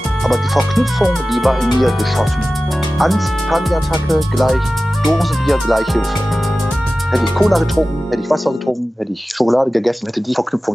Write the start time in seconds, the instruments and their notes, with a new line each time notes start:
Already playing: synth texture C#6
0.03 fretless electric bass G1, muted trumpet A4, kick, closed hi-hat, cabasa
0.19 closed hi-hat, low conga, cabasa
0.33 cabasa
0.48 muted trumpet C#5, cabasa
0.60 cross-stick, closed hi-hat, cabasa
0.76 high conga, cabasa
0.87 fretless electric bass B1, muted trumpet B4, cabasa
1.04 kick, closed hi-hat, cabasa
1.15 muted trumpet A4, closed hi-hat, cabasa
1.32 cabasa
1.42 tine electric piano A3 F#4 G4 B4, kick, high conga, cabasa
1.60 closed hi-hat, cabasa
1.71 fretless electric bass G1, muted trumpet G4, cross-stick, closed hi-hat, cabasa
1.86 tine electric piano A3 F#4 G4 B4, high conga, cabasa
1.99 muted trumpet F#4, cabasa
2.14 tine electric piano A3 F#4 G4 D5, closed hi-hat, cabasa
2.27 fretless electric bass D2, kick, closed hi-hat, cabasa
2.41 closed hi-hat, low conga, cabasa
2.55 cabasa
2.68 tine electric piano F#3 D4 E4, cabasa
2.73 tine electric piano C#5
2.83 cross-stick, closed hi-hat, cabasa
2.99 high conga, cabasa
3.10 fretless electric bass F#2, muted trumpet A4, cabasa
3.26 kick, closed hi-hat, cabasa
3.38 closed hi-hat, cabasa
3.55 cabasa
3.66 kick, high conga, cabasa
3.81 fretless electric bass D2, closed hi-hat, cabasa
3.93 cross-stick, closed hi-hat, cabasa
4.09 high conga, cabasa
4.21 fretless electric bass G#1, synth texture A#5, cabasa
4.36 tine electric piano G#3 C4 G4 A#4, closed hi-hat, cabasa
4.49 fretless electric bass G#1, muted trumpet A#4, kick, closed hi-hat, cabasa
4.64 closed hi-hat, low conga, cabasa
4.77 cabasa
4.93 muted trumpet D5, cabasa
5.04 cross-stick, closed hi-hat, cabasa
5.20 high conga, cabasa
5.32 fretless electric bass C2, muted trumpet C5, cabasa
5.48 kick, closed hi-hat, cabasa
5.60 muted trumpet A#4, closed hi-hat, cabasa
5.76 cabasa
5.87 tine electric piano G#3 C4 A#4 G5, muted trumpet G#4, kick, high conga, cabasa
6.04 closed hi-hat, cabasa
6.15 fretless electric bass G#1, cross-stick, closed hi-hat, cabasa
6.31 tine electric piano G#3 C4 G4 A#4, high conga, cabasa
6.43 cabasa
6.59 tine electric piano G#3 C4 G4 C5, closed hi-hat, cabasa
6.70 fretless electric bass F#1, muted trumpet A#4, kick, closed hi-hat, cabasa
6.86 closed hi-hat, low conga, cabasa
7.00 cabasa
7.13 tine electric piano F#3 A#3 F4, cross-stick, closed hi-hat, cabasa
7.19 tine electric piano G#4
7.26 cross-stick, closed hi-hat, cabasa
7.42 closed hi-hat, high conga, cabasa
7.55 fretless electric bass A#1, cabasa
7.70 kick, closed hi-hat, high conga, cabasa